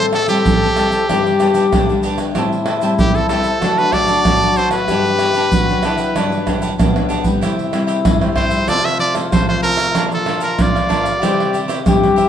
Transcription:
Already playing: A2 G3 C4 E4 G4 A4 C5 E5 A5
0.12 G4 A4 C5 E5 A5, pandeiro, tamborim
0.28 G3 C4 E4 G4 C5 E5 A5, pandeiro, shaker
0.46 E3, pandeiro, shaker, surdo
0.63 C5 E5 A5, pandeiro, shaker
0.76 G3 C4 E4 G4 C5 E5 A5, pandeiro, tamborim, shaker
0.92 C5 E5 A5, pandeiro, shaker
1.09 G2 G3 B3 D4 G4 B4 D5, pandeiro, tamborim, shaker, surdo
1.26 pandeiro, shaker
1.40 G3 B3 D4 G4 B4 D5, pandeiro, tamborim, shaker
1.54 D4 G4 B4 D5, pandeiro, shaker
1.73 D3 D4 G4 B4 D5, pandeiro, tamborim, shaker, surdo
1.89 G3 B3 D4, pandeiro, shaker
2.03 D4 G4 B4 D5, pandeiro, shaker
2.18 G4 B4 D5, pandeiro, tamborim, shaker
2.35 A2 G3 C4 E4 G4 C5 E5 A5, pandeiro, tamborim, shaker, surdo
2.53 pandeiro, shaker
2.66 G4 C5 E5 A5, pandeiro, tamborim
2.81 G3 C4 E4 G4 C5 E5 A5, pandeiro, shaker
2.99 E3 G4, pandeiro, shaker, surdo
3.15 A4 C5 E5 A5, pandeiro, shaker
3.29 G3 C4 E4 G4 A4 C5 E5 A5, pandeiro, tamborim, shaker
3.43 A5, pandeiro, shaker
3.48 C5 E5
3.62 D3 F#3 A3 D4 F#4 A4 D5 F#5, pandeiro, tamborim, shaker, surdo
3.78 B4, pandeiro, shaker
3.92 F#3 A3 D4 A4 D5 F#5, pandeiro, tamborim, surdo
4.08 D4 A4 D5 F#5, pandeiro, shaker
4.25 A2 D4 A4 D5 F#5, pandeiro, tamborim, shaker, surdo
4.42 F#3 A3 D4, pandeiro, shaker
4.56 D4 A4 C5 D5 F#5, pandeiro, shaker
4.71 B4 D5 F#5, pandeiro, tamborim, shaker
4.75 A4
4.88 G2 F#3 B3 D4 G4 B4, pandeiro, tamborim, shaker, surdo
4.93 F#5
5.05 pandeiro, shaker
5.19 B3 D4 G4 B4, pandeiro, tamborim, shaker
5.23 F#5
5.34 D4 G4 B4 F#5, pandeiro, shaker
5.52 D3 F#4, pandeiro, shaker, surdo
5.69 F#3 B3 D4 G4 B4 F#5, pandeiro, shaker
5.83 D4 E4 G4 B4, pandeiro, tamborim, shaker
5.87 F#5
5.98 G4 B4 F#5, pandeiro, shaker
6.16 G2 F#3 B3 D4 G4 B4 F#5, pandeiro, tamborim, shaker, surdo
6.32 pandeiro, shaker
6.47 F#3 B3 D4 G4 B4 F#5, pandeiro, tamborim, shaker, surdo
6.62 D4 G4 B4 F#5, pandeiro, shaker
6.78 D3 B3 D4 G4 B4 F#5, pandeiro, tamborim, shaker, surdo
6.96 F#3 B3 D4, pandeiro, tamborim, shaker
7.09 D4 G4 B4 F#5, pandeiro, shaker
7.23 G3 C4 E4 G4 B4 F#5, pandeiro, shaker, surdo
7.41 C3 E4 G4 C5 E5, pandeiro, tamborim, shaker, surdo
7.59 pandeiro, shaker
7.72 G3 C4 E4 G4 C5 E5, pandeiro, tamborim, shaker
7.87 E4 G4 C5 E5, pandeiro, shaker
8.05 G2, pandeiro, tamborim, shaker, surdo
8.21 G3 C4 E4 G4 C5 E5, pandeiro, tamborim, shaker
8.36 E4 G4 C5 E5, pandeiro, tamborim, surdo
8.50 F3 A3 G4 C5 E5, pandeiro, shaker
8.68 C3 F4 A4 C5 D5 E5, pandeiro, tamborim, shaker, surdo
8.85 E5, pandeiro, tamborim, shaker
8.99 F4 A4 C5 D5 E5, pandeiro
9.15 F3 A3 E4 F4 A4 C5 E5, pandeiro, tamborim, shaker
9.32 C3 F4 A4 C5 E5, pandeiro, tamborim, shaker, surdo
9.49 F3 A3 C5, pandeiro, tamborim, shaker
9.62 F4 A4 A#4 C5 E5, pandeiro
9.77 A4 C5 E5, pandeiro, tamborim, shaker
9.95 A#2 F3 A#3 D4 F4 A#4 D5 F5, pandeiro, tamborim, shaker, surdo
10.11 A4, pandeiro, shaker
10.26 F3 A#3 D4 A#4 D5 F5, pandeiro, tamborim
10.41 D4 A#4 D5 F5, pandeiro, shaker
10.59 F3 D5, pandeiro, tamborim, shaker, surdo
10.75 A#4 D5 F5, pandeiro, tamborim, shaker
10.89 F3 A#3 D4 A#4 D5 F5, pandeiro, tamborim, surdo
11.03 A#4 D5 F5, pandeiro, shaker
11.22 C3 G3 C4 E4 G4 C5 E5, pandeiro, tamborim, shaker, surdo
11.40 pandeiro, tamborim, shaker
11.53 E4 G4 C5 E5, pandeiro, shaker
11.68 E4 G4 C5 E5, pandeiro, tamborim, shaker
11.86 G2 G3 C4 E4 G4 C5 E5, pandeiro, tamborim, shaker, surdo
12.03 pandeiro, tamborim, shaker
12.16 E4 G4 C5 E5, pandeiro, shaker

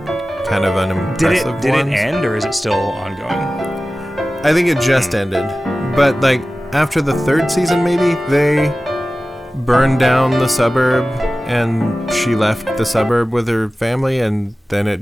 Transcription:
Already playing: A3
0.07 E4 C#5
0.29 D5
0.37 C#5
0.47 A#4
0.56 C#5
0.66 A4 E5
0.95 A2 E3 C#4
1.24 E4 C#5
2.13 F4 D5
2.42 G4 E5
2.71 C5 A5
3.30 C3 E3 G3 A#4 G5
3.59 G4 E5
4.18 E4 C5
4.76 F4 D5
5.35 G4 E5
5.65 G2 F3 A#3
5.93 F4 D5
7.11 D3 F3 A3
7.39 G4 E5
7.68 A4 F5
7.98 F4 D5
8.57 E4 C5
8.86 F4 D5
9.73 A2 E3 C#4 G4 E5
10.02 A4 F5
10.32 F4 D5
10.90 E4 C#5
11.20 A4 E5
11.80 C3 E3 G3
12.08 F4 D5
12.67 E4 C5
12.97 G4 E5

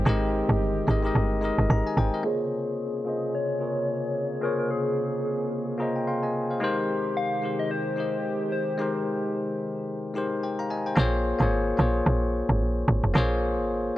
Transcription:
Already playing: D#3 G#3 C4 D#4 G4 A#4 C5 D#5
0.05 G#1 G#3 D#4 G4 A#4 D#5
0.49 G1
0.87 G#1 G#3 D#4 G4 A#4 D#5
1.03 G#3 D#4 G4 A#4 D#5
1.15 G1
1.41 G#3 D#4 G4 A#4 D#5
1.58 G1
1.70 G#1 A#5
1.87 D#5 G#5
1.97 G#1 C5 G5
2.14 A#4 D#5
2.23 C3 C#3 A#3 F4 G#4 C5 C#5
3.05 A#3 F4 G#4 C5
3.09 D#5
3.35 C#5
3.59 A#3 F4 G#4 A#4 C#5
4.41 A#3 F4 G#4 A#4 C5 C#5
4.59 A#4
4.71 G#4
5.78 A#3 F4 G#4 C5 A#5
5.82 D#5
5.96 G5
6.07 F5 G5 C6
6.23 D#5 G#5
6.51 C5 F5
6.60 D#3 G#3 D#4 G4 A#4 C5
7.17 F5
7.42 G#3 D#4 G4 A#4 C5
7.59 D#5
7.71 C5
7.96 G#3 D#4 G4 A#4 D#5
8.52 C5
8.78 G#3 D#4 G4 A#4 C5
10.14 G#3 D#4 G4 A#4 C5
10.43 C5 G5
10.59 F5 A#5
10.70 D#5 G#5
10.86 C5 G5
10.96 A#1 A#3 F4 G#4 C5 C#5
11.39 G#1 A#3 F4 G#4 C5 C#5
11.77 A#1 A#3 F4 G#4 C5
11.81 C#5
12.06 A#1
12.49 G#1
12.61 A#1
12.88 G#1
13.04 F1
13.14 A#1 A#3 F4 G#4 C5 C#5
13.58 G#1

